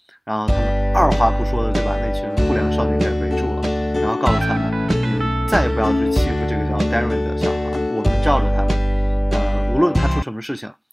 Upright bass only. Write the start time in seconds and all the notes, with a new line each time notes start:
0.48 G1
2.38 D2
4.27 A1
4.90 B1
5.53 C#2
6.17 D2
8.06 G1
9.95 C2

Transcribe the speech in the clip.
然后他们二话不说的就把那群不良少年给围住了，然后告诉他们：你们再也不要去欺负这个叫 Darren 的小孩，我们罩着他们，呃，无论他出什么事情，